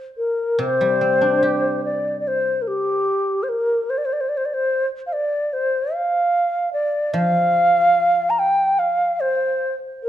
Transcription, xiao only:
0.17 A#4
0.60 C5
1.85 D5
2.20 D5
2.28 C5
2.62 A#4
2.68 G4
3.43 C5
3.49 A#4
3.90 C5
3.98 D5
4.05 C5
4.13 D5
4.21 C5
4.29 D5
4.37 C5
4.45 D5
4.54 C5
5.07 F5
5.13 D5
5.53 C5
5.94 F5
6.73 D5
7.14 F5
8.30 A#5
8.39 G5
8.79 F5
9.20 C5
10.03 A#4

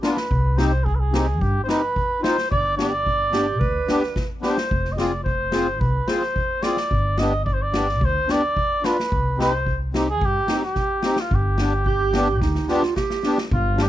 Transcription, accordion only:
0.03 B3 D4 F4
0.57 C4 D#4 G4
1.12 C4 D#4 G4
1.66 C4 D#4 G4
2.21 C4 D#4 F4
2.77 B3 D4 G4
3.31 B3 D4 G4
3.88 B3 D4 G4
4.41 B3 D4 G4
4.97 C4 F4 G#4
5.53 C4 F4 G#4
6.08 C4 F4 G#4
6.62 C4 F4 G#4
7.18 B3 D4 G4
7.73 B3 D4 G4
8.27 B3 D4 G4
8.82 B3 D4 F4
9.38 C4 D#4 G4
9.93 C4 D#4 G4
10.48 C4 D#4 G4
11.03 C4 D#4 G4
11.58 B3 D4 G4
12.13 B3 D4 G4
12.68 B3 D4 G4
13.24 B3 D4 G4
13.77 D4 G4

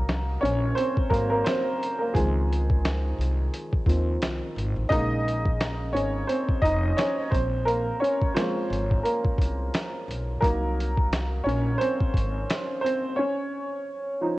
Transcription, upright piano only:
Already playing: F#3 A#3 D#4 A#4
0.41 C#4 C#5
0.75 C4 C5
1.10 F#3 A#3 C4 A#4
1.30 A#3 A#4
1.44 C4 C5
1.99 A#3 A#4
2.14 D#3 F3 G#3 C4 G#4
3.87 D#3 F3 C4
4.89 C#3 G#3 A#3 D#4 D#5
5.93 C#4 C#5
6.27 C4 C5
6.62 D#4 D#5
6.97 C#4 C#5
7.31 C4 C5
7.65 A#3 A#4
8.00 C#4 C#5
8.34 F3 G#3 A#3 C4 C5
9.03 A#3 A#4
10.40 F#3 A#3 D#4 A#4
11.44 C#4 C#5
11.78 C4 C5
12.81 C4 C5
13.16 C#4 C#5
14.21 F3 D#4 C5

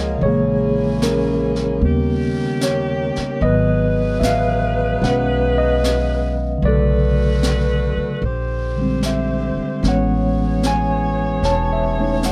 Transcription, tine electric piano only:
Already playing: C#3 F3 G#3 A#3 A#4 C#5 D#5 F#5
0.17 C#3 E3
0.23 G#3 G#4 C#5
0.28 A#3
1.03 C#4 A#4
1.81 C#3 G3 A#3 B3
2.63 C#5
3.42 D#3 F#3 B3 B4 D#5
4.20 E5
4.25 F5
5.03 G#3 B3 C#4 B4 F#5
5.58 D#5
6.58 D3 F#3
6.65 A3 A4 D5
6.70 C#3
8.77 D3 G3 G#3
8.81 C4
9.06 E5
9.84 E3 G#3 B3 C#4 C#5
9.88 F#5
10.67 G#5
11.45 C#5 A5
11.73 E5
11.98 A3 C#4 D#4
12.25 F#5

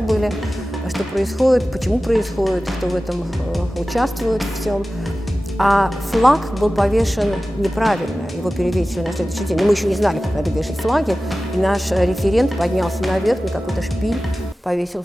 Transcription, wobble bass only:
0.10 D2
1.17 D2
1.82 A1
2.68 A1
3.55 A1
4.41 A1
5.28 A1
6.14 A1
7.00 A1
8.08 E2
8.73 D2
9.59 D2
10.46 D2
11.32 D2
12.18 D2
13.04 D2
13.91 D2

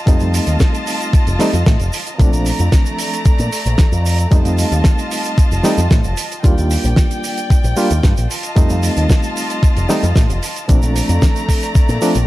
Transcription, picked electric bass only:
0.07 F2
0.21 F2
0.47 D#2
1.13 muted picked electric bass stroke
1.27 F1
1.53 F2
1.66 A2
1.80 F1
2.20 A#1
2.33 A#1
2.60 F2
3.39 A#2
3.66 A#1
3.92 F2
4.31 F2
4.45 F2
4.72 D#2
5.38 muted picked electric bass stroke
5.51 F1
5.78 F2
5.91 A2
6.05 F1
6.44 D#2
6.58 D#2
6.84 A#1
7.64 A#1
7.91 D#2
8.03 G2
8.17 A#1
8.57 F2
8.70 F2
8.97 D#2
9.63 muted picked electric bass stroke
9.77 F1
10.03 F2
10.16 A2
10.29 F1
10.69 A#1
10.83 A#1
11.09 F2
11.89 A#2
12.15 A#1

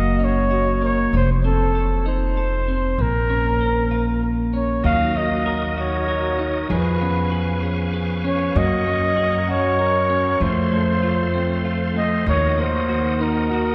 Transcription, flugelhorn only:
Already playing: D#5
0.24 C#5
0.85 C#5
1.17 C5
1.46 A4
2.08 C5
3.01 A#4
4.56 C#5
4.85 F5
5.17 D#5
5.80 C#5
6.73 B4
8.28 C#5
8.57 D#5
9.50 C#5
10.43 C5
11.98 D#5
12.29 C#5
12.60 C5
13.22 A#4

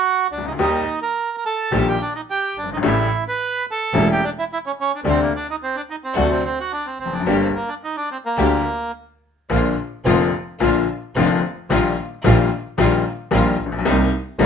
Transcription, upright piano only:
0.38 C2
0.45 C#2
0.52 D2
0.59 D#2 D#3 G3 A#3 G4
1.72 A#1 A#2 D#3 G3 A#3 G4
2.63 F#1
2.70 G1
2.77 G#1
2.83 A1 A2 C#3 G3 A3 E4
3.93 E1 E2 C#3 G3 A3 E4
5.04 D2 C3 D3 G3 A3 D4
6.16 D2 C3 D3 F#3 A3 D4
7.06 E2
7.13 F2
7.20 F#2
7.26 G1 G2 D3 G3 A#3 G4
8.38 D2 D3 G3 A#3 G4
9.50 A#1 A#2 D3 F3 A#3 F4
10.05 F1 F2 D3 F3 A#3 F4
10.60 A#1 A#2 D3 F3 A#3 F4
11.16 F1 F2 D3 F3 A#3 F4
11.70 A#1 A#2 D#3 G3 A#3 F4
12.24 A#1 A#2 D#3 G3 A#3 F4
12.78 A#1 A#2 D#3 G3 A#3 F4
13.31 A#1 A#2 D#3 G3 A#3 F4
13.66 A1
13.72 A#1
13.79 B1
13.85 C2 C3 G3 A#3 D#4
14.39 G1 G2 C3 G3 A#3 D#4

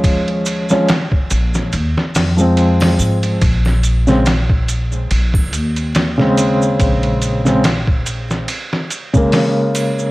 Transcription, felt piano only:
Already playing: F3 G#3 C#4
0.70 F3 G#3 C#4
2.37 F3 G#3 C4
4.07 C#3 G#3 C4
6.18 C#3 G#3 C4
7.45 C#3 G#3 C4
9.13 C#3 G#3 A#3

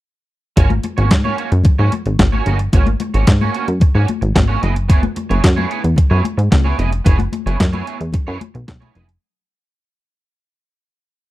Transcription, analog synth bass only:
0.57 G#1
0.98 G#1
1.11 G#2
1.52 F#2
1.65 G#2
1.79 G#2
2.06 G#1
2.19 G#1
2.46 G1
2.73 G#1
3.14 G#1
3.27 G#2
3.68 F#2
3.81 G#2
3.95 G#2
4.22 G#1
4.36 G#1
4.63 F#1
5.30 F#1
5.44 F#2
5.84 E2
5.98 F#2
6.11 F#2
6.38 G#2
6.52 C#2
6.79 F1
7.06 F#1
7.46 F#1
7.60 F#2
8.01 E2
8.14 F#2
8.28 F#2
8.55 B1
8.68 B1
8.95 F1

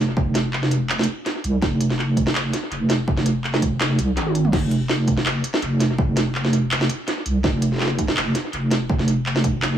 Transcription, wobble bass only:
Already playing: F1
1.44 C2
1.62 F1
2.71 F1
3.99 C2
4.17 G#1
4.53 F1
5.62 F1
7.26 C2
7.44 F1
8.53 F1

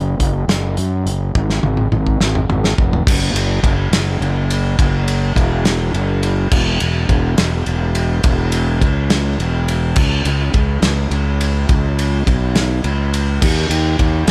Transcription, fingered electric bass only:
Already playing: F#1
0.19 F#1
0.48 F#1
0.78 F#2
1.06 F#1
1.35 G#1
1.63 G#1
1.91 G#1
2.20 G#1
2.49 G#1
2.78 F1
3.07 F#1
3.33 F#1
3.63 F#1
3.91 F#1
4.20 F#1
4.79 F#1
5.36 E1
5.94 F#1
6.52 E1
6.81 E1
7.09 E1
7.38 E1
7.67 E1
8.24 E1
8.81 C#2
9.38 E1
9.96 C#2
10.25 C#2
10.53 C#2
10.82 C#2
11.10 C#2
11.69 C#2
12.26 B1
12.84 C#2
13.42 D#2
13.69 D#2
13.99 D#2
14.27 D#2

